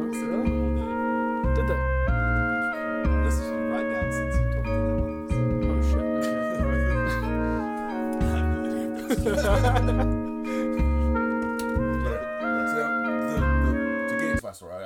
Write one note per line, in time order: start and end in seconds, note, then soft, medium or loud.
0.13 0.42 A#3 medium
0.13 0.42 D#4 medium
0.13 0.43 G#4 medium
0.13 0.43 C5 medium
0.45 0.76 C#2 medium
0.45 1.59 A#3 medium
0.45 1.59 D#4 medium
0.45 1.60 G#4 medium
0.45 1.60 C5 medium
0.81 1.46 A#4 medium
1.44 2.04 C2 medium
1.44 2.10 C5 medium
2.07 2.38 A#1 medium
2.07 2.65 A#3 medium
2.07 2.65 D#4 medium
2.07 2.65 G#4 medium
2.07 2.66 C5 medium
2.07 2.75 F5 loud
2.71 3.00 A#3 medium
2.71 3.01 D#4 medium
2.71 3.01 G#4 medium
2.71 3.01 C#5 medium
2.71 3.07 D#5 medium
3.04 3.34 C#2 loud
3.04 4.17 A#3 medium
3.04 4.18 D#4 medium
3.04 4.18 G#4 medium
3.04 3.35 C5 medium
3.04 3.13 D5 medium
3.12 4.21 D#5 medium
3.35 3.41 C5 medium
3.39 5.32 C#5 medium
4.01 4.31 C2 medium
4.34 4.66 A#1 medium
4.65 4.95 G#1 medium
4.65 5.23 A#3 medium
4.65 5.23 D#4 medium
4.65 5.23 G#4 medium
4.65 5.24 C#5 medium
4.98 5.17 D#2 medium
5.30 5.49 B1 medium
5.30 5.59 A#3 medium
5.30 5.59 D#4 medium
5.30 5.59 G#4 medium
5.30 5.60 C5 medium
5.50 5.62 C2 medium
5.61 5.92 C#2 medium
5.61 6.75 A#3 medium
5.61 6.75 D#4 medium
5.61 6.76 G#4 medium
5.61 6.76 C5 medium
5.92 6.00 D5 medium
5.98 6.65 D#5 loud
6.59 6.92 C2 medium
6.63 6.97 C#5 medium
6.90 7.52 A#1 medium
6.90 7.20 A#3 medium
6.90 7.20 D#4 medium
6.90 7.20 G#4 medium
6.90 7.21 C5 medium
6.95 7.20 C5 medium
7.22 7.81 A#3 medium
7.22 7.81 D#4 medium
7.22 7.81 G#4 medium
7.22 7.29 A4 medium
7.22 7.82 D#5 medium
7.28 7.61 A#4 medium
7.60 7.94 G#4 medium
7.88 8.17 A#3 medium
7.88 8.17 D#4 medium
7.88 8.18 G#4 medium
7.88 8.18 C#5 medium
7.92 9.19 F#4 medium
8.20 8.50 D#2 loud
8.20 9.34 A#3 medium
8.20 9.34 D#4 medium
8.20 9.34 G#4 medium
8.20 9.34 C#5 medium
9.17 9.47 C#2 medium
9.49 10.10 G#1 medium
9.49 9.78 A#3 medium
9.49 9.79 D#4 medium
9.49 9.79 G#4 medium
9.49 9.79 C5 loud
9.81 10.39 A#3 medium
9.81 10.39 D#4 medium
9.81 10.39 G#4 medium
9.81 10.40 D#5 medium
10.45 10.74 A#3 medium
10.45 10.75 D#4 medium
10.45 10.75 G#4 medium
10.45 10.76 C5 medium
10.77 11.09 C#2 loud
10.77 11.91 A#3 medium
10.77 11.92 D#4 medium
10.77 11.92 G#4 medium
10.77 11.92 C5 medium
11.15 11.81 A#4 medium
11.75 12.05 C2 medium
11.75 12.13 C5 medium
12.11 12.45 D#5 loud
12.40 12.97 A#3 medium
12.40 12.98 D#4 medium
12.40 12.98 G#4 medium
12.40 12.98 C5 medium
12.44 13.10 F5 loud
13.04 13.33 A#3 medium
13.04 13.33 D#4 medium
13.04 13.34 G#4 medium
13.04 13.34 C5 medium
13.08 13.39 D#5 loud
13.36 13.66 C#2 loud
13.36 14.39 A#3 medium
13.36 14.39 C#4 medium
13.36 14.39 D#4 medium
13.36 14.39 G#4 medium
13.40 13.74 C5 loud
13.72 14.39 C#5 loud
14.34 14.39 C2 medium